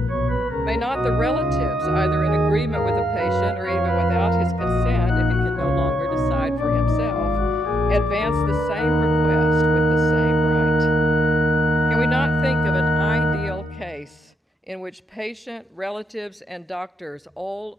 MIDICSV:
0, 0, Header, 1, 2, 480
1, 0, Start_track
1, 0, Key_signature, -6, "minor"
1, 0, Tempo, 872093
1, 521, Time_signature, 4, 2, 24, 8
1, 1006, Tempo, 909091
1, 1966, Tempo, 964630
1, 2926, Tempo, 1018676
1, 3406, Tempo, 1060071
1, 3886, Tempo, 1115242
1, 4366, Tempo, 1140684
1, 6714, End_track
2, 0, Start_track
2, 0, Title_t, "Pipe organ"
2, 0, Program_c, 0, 19
2, 49, Note_on_c, 0, 35, 73
2, 50, Note_on_c, 0, 47, 70
2, 53, Note_on_c, 0, 73, 84
2, 151, Note_off_c, 0, 73, 0
2, 162, Note_on_c, 0, 71, 77
2, 194, Note_off_c, 0, 35, 0
2, 195, Note_off_c, 0, 47, 0
2, 264, Note_off_c, 0, 71, 0
2, 279, Note_on_c, 0, 49, 62
2, 279, Note_on_c, 0, 70, 75
2, 281, Note_on_c, 0, 37, 64
2, 428, Note_off_c, 0, 49, 0
2, 428, Note_off_c, 0, 70, 0
2, 429, Note_off_c, 0, 37, 0
2, 519, Note_on_c, 0, 66, 81
2, 519, Note_on_c, 0, 75, 71
2, 521, Note_on_c, 0, 35, 77
2, 521, Note_on_c, 0, 47, 77
2, 623, Note_off_c, 0, 66, 0
2, 642, Note_on_c, 0, 63, 79
2, 671, Note_off_c, 0, 35, 0
2, 671, Note_off_c, 0, 47, 0
2, 746, Note_off_c, 0, 63, 0
2, 762, Note_on_c, 0, 49, 77
2, 763, Note_on_c, 0, 37, 67
2, 764, Note_on_c, 0, 65, 78
2, 913, Note_off_c, 0, 49, 0
2, 914, Note_off_c, 0, 37, 0
2, 915, Note_off_c, 0, 65, 0
2, 1000, Note_on_c, 0, 51, 77
2, 1002, Note_on_c, 0, 39, 73
2, 1003, Note_on_c, 0, 66, 77
2, 1151, Note_off_c, 0, 66, 0
2, 1239, Note_on_c, 0, 68, 84
2, 1348, Note_off_c, 0, 75, 0
2, 1388, Note_off_c, 0, 68, 0
2, 1411, Note_off_c, 0, 51, 0
2, 1412, Note_off_c, 0, 39, 0
2, 1481, Note_on_c, 0, 56, 79
2, 1483, Note_on_c, 0, 77, 74
2, 1484, Note_on_c, 0, 44, 82
2, 1485, Note_on_c, 0, 70, 85
2, 1630, Note_off_c, 0, 56, 0
2, 1632, Note_off_c, 0, 44, 0
2, 1633, Note_off_c, 0, 70, 0
2, 1724, Note_on_c, 0, 54, 64
2, 1725, Note_on_c, 0, 42, 66
2, 1727, Note_on_c, 0, 71, 76
2, 1875, Note_off_c, 0, 42, 0
2, 1875, Note_off_c, 0, 54, 0
2, 1877, Note_off_c, 0, 71, 0
2, 1899, Note_off_c, 0, 77, 0
2, 1967, Note_on_c, 0, 41, 75
2, 1968, Note_on_c, 0, 77, 75
2, 1969, Note_on_c, 0, 73, 83
2, 1970, Note_on_c, 0, 53, 75
2, 2068, Note_off_c, 0, 73, 0
2, 2083, Note_on_c, 0, 71, 79
2, 2184, Note_off_c, 0, 71, 0
2, 2199, Note_on_c, 0, 70, 77
2, 2347, Note_off_c, 0, 70, 0
2, 2373, Note_off_c, 0, 41, 0
2, 2373, Note_off_c, 0, 77, 0
2, 2374, Note_off_c, 0, 53, 0
2, 2435, Note_on_c, 0, 34, 73
2, 2437, Note_on_c, 0, 66, 79
2, 2438, Note_on_c, 0, 75, 69
2, 2439, Note_on_c, 0, 46, 74
2, 2541, Note_off_c, 0, 66, 0
2, 2558, Note_on_c, 0, 65, 69
2, 2588, Note_off_c, 0, 75, 0
2, 2662, Note_off_c, 0, 65, 0
2, 2680, Note_on_c, 0, 78, 75
2, 2683, Note_on_c, 0, 63, 76
2, 2786, Note_off_c, 0, 63, 0
2, 2799, Note_on_c, 0, 66, 66
2, 2832, Note_off_c, 0, 78, 0
2, 2855, Note_off_c, 0, 34, 0
2, 2858, Note_off_c, 0, 46, 0
2, 2906, Note_off_c, 0, 66, 0
2, 2922, Note_on_c, 0, 73, 69
2, 2923, Note_on_c, 0, 37, 73
2, 2924, Note_on_c, 0, 49, 71
2, 2925, Note_on_c, 0, 65, 67
2, 3071, Note_off_c, 0, 37, 0
2, 3071, Note_off_c, 0, 49, 0
2, 3072, Note_off_c, 0, 65, 0
2, 3165, Note_on_c, 0, 35, 74
2, 3165, Note_on_c, 0, 47, 69
2, 3167, Note_on_c, 0, 63, 67
2, 3269, Note_off_c, 0, 63, 0
2, 3285, Note_on_c, 0, 61, 70
2, 3314, Note_off_c, 0, 47, 0
2, 3315, Note_off_c, 0, 35, 0
2, 3336, Note_off_c, 0, 73, 0
2, 3389, Note_off_c, 0, 61, 0
2, 3404, Note_on_c, 0, 34, 77
2, 3404, Note_on_c, 0, 46, 74
2, 3404, Note_on_c, 0, 62, 75
2, 3404, Note_on_c, 0, 74, 71
2, 3506, Note_off_c, 0, 62, 0
2, 3526, Note_on_c, 0, 63, 67
2, 3552, Note_off_c, 0, 34, 0
2, 3552, Note_off_c, 0, 46, 0
2, 3627, Note_off_c, 0, 63, 0
2, 3644, Note_on_c, 0, 65, 68
2, 3645, Note_on_c, 0, 44, 59
2, 3646, Note_on_c, 0, 32, 59
2, 3747, Note_off_c, 0, 65, 0
2, 3763, Note_on_c, 0, 66, 74
2, 3795, Note_off_c, 0, 32, 0
2, 3795, Note_off_c, 0, 44, 0
2, 3868, Note_off_c, 0, 66, 0
2, 3885, Note_on_c, 0, 46, 72
2, 3888, Note_on_c, 0, 34, 67
2, 3888, Note_on_c, 0, 68, 75
2, 4032, Note_off_c, 0, 46, 0
2, 4034, Note_off_c, 0, 34, 0
2, 4034, Note_off_c, 0, 68, 0
2, 4121, Note_on_c, 0, 38, 64
2, 4122, Note_on_c, 0, 70, 67
2, 4123, Note_on_c, 0, 50, 62
2, 4226, Note_off_c, 0, 70, 0
2, 4234, Note_off_c, 0, 74, 0
2, 4243, Note_on_c, 0, 71, 71
2, 4272, Note_off_c, 0, 38, 0
2, 4274, Note_off_c, 0, 50, 0
2, 4348, Note_off_c, 0, 71, 0
2, 4362, Note_on_c, 0, 39, 64
2, 4364, Note_on_c, 0, 51, 67
2, 4365, Note_on_c, 0, 70, 60
2, 4366, Note_on_c, 0, 78, 65
2, 4377, Note_on_c, 0, 63, 57
2, 4378, Note_on_c, 0, 58, 58
2, 6279, Note_off_c, 0, 39, 0
2, 6280, Note_off_c, 0, 51, 0
2, 6281, Note_off_c, 0, 70, 0
2, 6282, Note_off_c, 0, 78, 0
2, 6293, Note_off_c, 0, 63, 0
2, 6295, Note_off_c, 0, 58, 0
2, 6714, End_track
0, 0, End_of_file